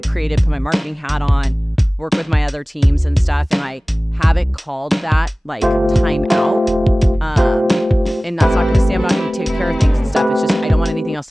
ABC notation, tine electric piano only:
X:1
M:4/4
L:1/8
Q:"Swing 16ths" 1/4=86
K:Am
V:1 name="Tine electric piano"
z8 | z8 | [A,FGc]2 [A,FGc]2 z [A,FGc]2 z | [A,CGB]4- [A,CGB] [A,CGB]3 |]